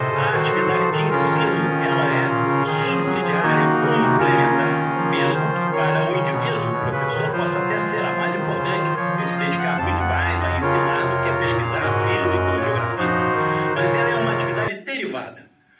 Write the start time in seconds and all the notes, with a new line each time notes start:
Already playing: A4 C5 D#5
0.12 C#3
0.32 D#3 F#4 A4 C5
0.52 F#3
0.72 F3
0.91 D#3 A4
1.10 C#3 C#4 F4 A#4
1.30 D#3
1.50 F3
1.68 D#3
1.89 C#3
2.07 C3
2.28 A#2
2.46 C#3
2.66 D#3 G#4
2.86 F3
3.05 F#3
3.23 F3
3.42 D#3 A#3 D#4 F#4
3.80 C#3
3.99 C3
4.19 C#3 C#4 F4 A#4
4.58 D#3
4.96 F3
5.15 C#3
5.34 D#3 C5
5.53 F3
5.73 D#3 C#5
6.11 C#3
6.31 B2
6.51 A#2
6.71 B2
6.92 C#3 B4
7.12 D#3
7.33 F3 F4 C5
7.54 F#3
7.73 G#3
7.96 F#3
8.15 F3
8.36 D#3
8.56 C#3
8.77 D#3
8.97 F3 C#5
9.17 D#5
9.38 F5
9.58 F#5
9.78 F2 A5
9.99 F#5
10.19 F5
10.40 D#5
10.61 C#3 F4 A#4 C#5
11.01 C3
11.40 A#2
11.61 F5
11.81 G#2 F#4 A#4 D#5
12.19 F#2
12.58 A#2 C#5
12.78 A#4
12.98 F3 D#4 F#4 C5
13.36 D#3
13.75 C#3 F4 A#4 C#5
14.13 C3
14.53 A#2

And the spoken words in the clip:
a atividade de ensino ela é subsidiária, complementar, mesmo que para o indivíduo, o professor, possa até ser a mais importante, ele se dedicar muito mais a ensinar do que a pesquisar física ou geografia. Mas ela é uma atividade derivada.